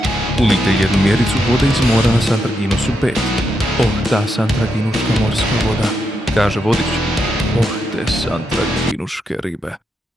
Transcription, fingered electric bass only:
\new Staff \with { instrumentName = "Fingered electric bass" } { \clef bass \time 4/4 \key cis \minor \tempo 4 = 135 cis,,8 cis,,8 b,,8 e,,8 gis,,4 e,,4 | cis,,8 cis,,8 r4 cis,,8 r8 b,,8 cis,,8 | cis,,8 cis,,8 r4 cis,,8 r8 b,,8 cis,,8 | cis,,8 cis,,8 r4 cis,,8 r8 e,,4 |
cis,,8 cis,,8 r4 cis,,8 r8 e,,4 | }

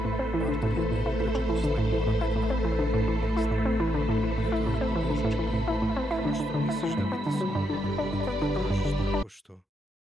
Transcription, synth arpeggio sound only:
\new Staff \with { instrumentName = "Synth arpeggio sound" } { \clef bass \time 4/4 \key a \minor \tempo 4 = 104 a,16 c'16 e16 d16 a,16 e16 a,16 e'16 a,16 c'16 e16 d16 a,16 e16 a,16 e'16 | a,16 c'16 e16 d16 a,16 e16 a,16 e'16 a,16 c'16 e16 d16 a,16 e16 a,16 e'16 | a,16 c'16 e16 d16 a,16 e16 a,16 e'16 a,16 c'16 e'16 d16 d16 d16 e'16 e16 | g,16 b16 d16 fis16 g,16 d16 g,16 d'16 g,16 b16 d16 fis16 g,16 d16 g,16 d'16 | }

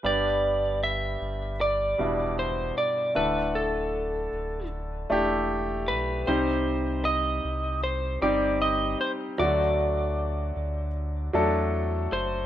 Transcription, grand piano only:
<<
  \new Staff \with { instrumentName = "Grand piano" } { \time 4/4 \key g \major \tempo 4 = 77 <g b d' g'>2 r8 <b, g d' e'>4. | <a d' e' a'>2 r8 <a d' e' g'>4. | <g c' ees' g'>2 r8 <g c' ees' g'>4. | <fis a d' fis'>2 r8 <fis a d' a'>4. | }
  \new Staff \with { instrumentName = "Grand piano" } { \clef bass \time 4/4 \key g \major g,4. r2 r8 | d4. r2 r8 | c4. r2 r8 | d4. r2 r8 | }
>>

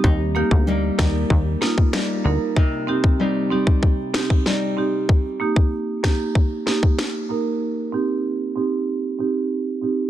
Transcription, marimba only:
\new Staff \with { instrumentName = "Marimba" } { \time 4/4 \key ees \major \tempo 4 = 95 r8 <bes ees' g'>8 r8 <bes ees' bes'>8 r8 <bes ees' f'>8 r8 <bes ees' bes'>8 | r8 <c' ees' g'>8 r8 <c' ees' g'>8 r8 <c' ees' g'>8 r8 <c' ees' g'>8 | r8 <bes ees' g'>8 r8 <bes ees' g'>8 r8 <bes ees' g'>8 r8 <bes ees' bes'>8 | r8 <c' ees' g'>8 r8 <c' ees' g'>8 r8 <c' ees' g'>8 r8 <c' ees' g'>8 | }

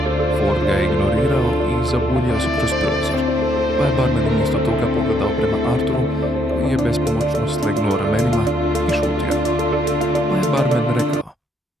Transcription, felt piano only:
\new Staff \with { instrumentName = "Felt piano" } { \time 4/4 \key d \minor \tempo 4 = 107 a'16 d''16 a'16 f'16 d'16 f'16 a'16 d''16 a'16 f'16 d'16 f'16 a'16 d''16 a'16 f'16 | c'16 e'16 a'16 c''16 a'16 e'16 c'16 e'16 a'16 c''16 a'16 e'16 c'16 e'16 a'16 c''16 | a'16 e'16 c'16 e'16 a'16 c''16 a'16 e'16 c'16 e'16 c'16 c'16 c''16 c''16 c''16 c'16 | d'16 f'16 a'16 d''16 a'16 f'16 d'16 f'16 a'16 d''16 a'16 f'16 d'16 f'16 a'16 d''16 |
a'16 f'16 d'16 f'16 a'16 d''16 a'16 f'16 d'16 f'16 a'16 d''16 a'16 f'16 d'16 f'16 | }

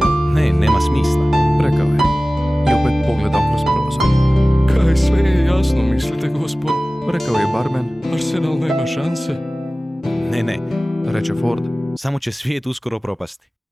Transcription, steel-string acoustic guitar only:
\new Staff \with { instrumentName = "Steel-string acoustic guitar" } { \time 3/4 \key d \dorian \tempo 4 = 90 << { f'8 a8 f'8 f'4 f'8 | d'8 b8 d'8 d'4. | <e g c' d'>8 g8 c'8 d'4 c'8 | <d a f'>8 f'8 a8 d'16 f'4~ f'16 |
<e b c' e'>8 c'8 b8 c'4. | <e g b e'>8 b8 g8 b4. | } \\ { d,4 d4 a,4 | d,4 d4 a,8 b,8 | c4 e4 c4 | d,4 d4 a,4 |
c4 e4 c4 | b,4 e4 b,4 | } >> }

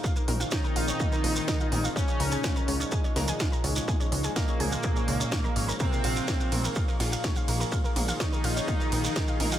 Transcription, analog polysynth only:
\new Staff \with { instrumentName = "Analog polysynth" } { \clef bass \time 4/4 \key bes \minor \tempo 4 = 125 r4 <ees ees'>2. | <des des'>2 r2 | r4 <bes, bes>2. | <c c'>2 r2 |
r4 <ees ees'>2. | }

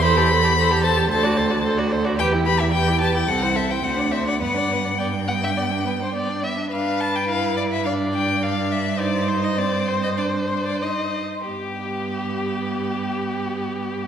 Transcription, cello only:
\new Staff \with { instrumentName = "Cello" } { \clef bass \time 4/4 \key g \major \tempo 4 = 105 e,2 d,2 | e,2 c,4 d,4 | g,2.~ g,8 r8 | g,1~ |
g,2.~ g,8 r8 | g,1 | }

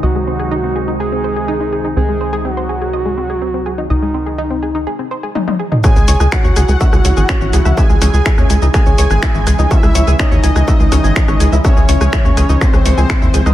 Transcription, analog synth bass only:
\new Staff \with { instrumentName = "Analog synth bass" } { \clef bass \time 4/4 \key cis \minor \tempo 4 = 124 cis,1 | cis,1 | cis,2 r2 | r16 cis,16 cis,16 cis,16 r16 dis,16 cis,16 cis,16 r16 cis,16 cis,16 gis,,16 r16 gis,,16 cis,16 cis,16 |
r16 cis,16 cis,16 cis,16 r16 dis,16 cis,16 cis,16 r16 cis,16 cis,16 gis,,16 r16 gis,,16 cis,16 cis,16 | r16 cis,16 cis,16 cis,16 r16 dis,16 cis,16 cis,16 r16 cis,16 cis,16 gis,,16 r16 gis,,16 cis,16 cis,16 | r16 cis,16 cis,16 cis,16 r16 dis,16 cis,16 cis,16 r16 cis,16 cis,16 cis,16 r16 dis,16 cis,16 cis,16 | }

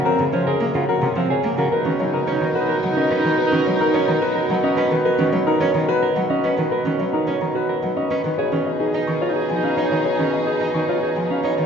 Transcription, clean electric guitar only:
\new Staff \with { instrumentName = "Clean electric guitar" } { \time 3/4 \key ges \lydian \tempo 4 = 108 c'16 r16 des'16 bes'16 r16 f'16 ges'16 r16 c'16 aes'16 r16 ges'16 | \key b \lydian ais'16 cis'16 r16 dis'16 cis''16 r16 fis'16 ais'16 r16 cis'16 b'16 r16 | ais'16 cis'16 r16 dis'16 cis''16 r16 fis'16 ais'16 r16 cis'16 b'16 r16 | ais'16 cis'16 r16 dis'16 cis''16 r16 fis'16 ais'16 r16 cis'16 b'16 r16 |
ais'16 cis'16 r16 dis'16 cis''16 r16 fis'16 ais'16 r16 cis'16 b'16 r16 | gis'16 cis'16 r16 dis'16 dis''16 r16 eis'16 gis'16 r16 cis'16 cis''16 r16 | gis'16 cis'16 r16 dis'16 dis''16 r16 eis'16 gis'16 r16 cis'16 cis''16 r16 | }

